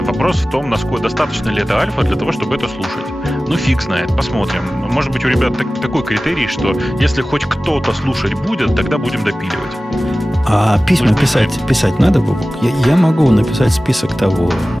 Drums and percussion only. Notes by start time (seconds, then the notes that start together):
0.14 closed hi-hat
0.34 kick, closed hi-hat
0.76 closed hi-hat
0.97 closed hi-hat
1.17 clap, closed hi-hat
1.59 closed hi-hat
1.80 closed hi-hat
2.00 kick, closed hi-hat
2.43 closed hi-hat
2.63 closed hi-hat
2.84 clap, closed hi-hat
3.26 closed hi-hat
3.46 closed hi-hat
3.67 kick, closed hi-hat
4.09 kick, closed hi-hat
4.30 closed hi-hat
4.50 clap, closed hi-hat
4.92 closed hi-hat
5.13 closed hi-hat
5.34 kick, closed hi-hat
5.55 clap
5.75 closed hi-hat
5.97 closed hi-hat
6.17 clap, closed hi-hat
6.59 closed hi-hat
6.80 closed hi-hat
7.01 kick, closed hi-hat
7.22 closed hi-hat
7.43 closed hi-hat
7.64 closed hi-hat
7.84 clap, closed hi-hat
8.26 closed hi-hat
8.47 closed hi-hat
8.67 kick, closed hi-hat
9.09 closed hi-hat
9.30 closed hi-hat
9.51 clap, closed hi-hat
9.93 closed hi-hat
10.14 closed hi-hat
10.34 kick, closed hi-hat
10.75 kick, closed hi-hat
10.97 closed hi-hat
11.18 clap, closed hi-hat
11.59 closed hi-hat
11.80 closed hi-hat
12.00 kick, closed hi-hat
12.42 closed hi-hat
12.64 closed hi-hat
12.84 clap, closed hi-hat
13.26 closed hi-hat
13.47 closed hi-hat
13.67 kick, closed hi-hat
14.09 closed hi-hat
14.30 closed hi-hat
14.51 clap, closed hi-hat